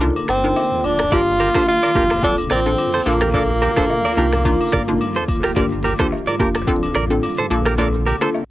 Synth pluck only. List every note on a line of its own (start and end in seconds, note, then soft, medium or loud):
0.00 0.40 D4 medium
0.00 0.40 D#4 medium
0.00 0.40 F4 medium
0.00 0.40 A#4 loud
0.44 0.64 D4 medium
0.44 0.64 D#4 medium
0.44 0.64 F4 medium
0.44 0.64 A#4 medium
1.12 1.51 A#3 medium
1.12 1.51 D4 medium
1.12 1.51 F4 medium
1.12 1.52 G4 loud
1.55 1.92 A#3 medium
1.55 1.92 D4 medium
1.55 1.92 F4 medium
1.55 1.92 G4 medium
1.95 2.21 A#3 medium
1.95 2.21 D4 medium
1.95 2.21 F4 medium
1.95 2.21 G4 medium
2.23 2.62 C4 medium
2.23 2.62 D4 medium
2.23 2.62 F4 medium
2.23 2.63 A4 loud
2.66 2.86 C4 medium
2.66 2.86 D4 medium
2.66 2.86 F4 medium
2.66 2.86 A4 medium
3.06 3.32 A#3 loud
3.06 3.32 D4 medium
3.06 3.32 F4 medium
3.06 3.32 A4 loud
3.34 3.73 A#3 medium
3.34 3.73 D4 medium
3.34 3.74 F4 medium
3.34 3.74 A4 loud
3.77 4.14 A#3 medium
3.77 4.14 D4 medium
3.77 4.14 F4 medium
3.77 4.15 A4 medium
4.17 4.43 A#3 medium
4.17 4.43 D4 medium
4.17 4.43 D#4 medium
4.17 4.43 F4 medium
4.45 4.85 A#3 medium
4.45 4.85 D4 medium
4.45 4.85 D#4 medium
4.45 4.85 F4 loud
4.88 5.08 A#3 medium
4.88 5.08 D4 medium
4.88 5.09 D#4 medium
4.88 5.09 F4 medium
5.56 5.96 A#3 medium
5.56 5.96 D4 medium
5.56 5.96 F4 medium
5.56 5.96 G4 loud
5.99 6.37 A#3 medium
5.99 6.37 D4 medium
5.99 6.37 F4 medium
5.99 6.37 G4 medium
6.39 6.65 A#3 medium
6.39 6.65 D4 medium
6.39 6.66 F4 medium
6.39 6.66 G4 medium
6.67 7.07 C4 medium
6.67 7.07 D4 medium
6.67 7.07 F4 medium
6.67 7.07 A4 loud
7.10 7.31 C4 medium
7.10 7.31 D4 medium
7.10 7.31 F4 medium
7.10 7.31 A4 medium
7.50 7.76 A#3 medium
7.50 7.76 D4 medium
7.50 7.77 F4 medium
7.50 7.77 A4 loud
7.78 8.18 A#3 medium
7.78 8.18 D4 medium
7.78 8.18 F4 medium
7.78 8.18 A4 loud
8.21 8.45 A#3 medium
8.21 8.45 D4 medium
8.21 8.45 F4 medium
8.21 8.45 A4 medium